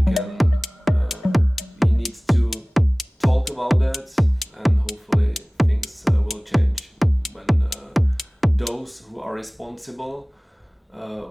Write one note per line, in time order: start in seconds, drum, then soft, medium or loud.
0.07 low conga medium
0.16 closed hi-hat loud
0.16 low woodblock medium
0.40 kick loud
0.64 closed hi-hat medium
0.87 kick loud
0.87 low woodblock medium
1.11 closed hi-hat medium
1.25 low conga medium
1.35 kick loud
1.58 closed hi-hat medium
1.82 kick loud
2.05 closed hi-hat medium
2.29 kick loud
2.53 closed hi-hat medium
2.76 kick loud
3.00 closed hi-hat medium
3.24 kick loud
3.47 closed hi-hat medium
3.71 kick loud
3.94 closed hi-hat medium
4.18 kick loud
4.42 closed hi-hat medium
4.65 kick loud
4.89 closed hi-hat medium
5.12 kick loud
5.36 closed hi-hat medium
5.60 kick loud
5.83 closed hi-hat medium
6.07 kick loud
6.31 closed hi-hat medium
6.54 kick loud
6.78 closed hi-hat medium
7.02 kick loud
7.25 closed hi-hat medium
7.49 kick loud
7.72 closed hi-hat medium
7.96 kick loud
8.20 closed hi-hat medium
8.43 kick loud
8.67 closed hi-hat medium